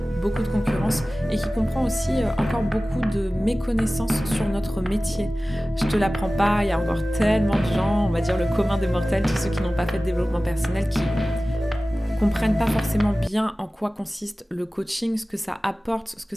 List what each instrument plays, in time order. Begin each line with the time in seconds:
Already playing: wobble bass E1, analog synth pad E4 E5, ney B4
0.36 finger snap
0.67 snare
0.89 snare
1.11 ney D5
1.43 finger snap
1.54 ney F5
1.59 ney E5
2.39 snare
2.50 finger snap
2.72 finger snap
3.03 finger snap
3.79 finger snap
4.10 snare
4.31 snare
4.86 finger snap
5.81 snare
5.93 finger snap
6.15 finger snap
6.24 ney D5
6.46 finger snap
6.67 wobble bass A1, ney C5
7.22 finger snap
7.32 ney D5
7.53 ney E5, snare
7.75 snare
8.18 ney F5
8.29 finger snap
8.39 ney E5
8.82 ney C5
9.24 ney B4, snare
9.36 finger snap
9.57 finger snap
9.67 ney C5
9.89 finger snap
10.10 ney B4
10.64 finger snap
10.74 ney D5
10.96 ney E5, snare
11.17 snare
11.60 ney D5
11.72 ney F5, finger snap
11.82 ney E5
12.36 finger snap
12.67 snare
12.79 finger snap
13.00 finger snap
13.11 ney D5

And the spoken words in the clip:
beaucoup de concurrence et qui comprend aussi euh, encore beaucoup de méconnaissances sur notre métier. Je te l'apprends pas, il y a encore tellement de gens, on va dire le commun des mortels, tous ceux qui n'ont pas fait de développement personnel, qui comprennent pas forcément bien en quoi consiste le coaching, ce que ça apporte, ce que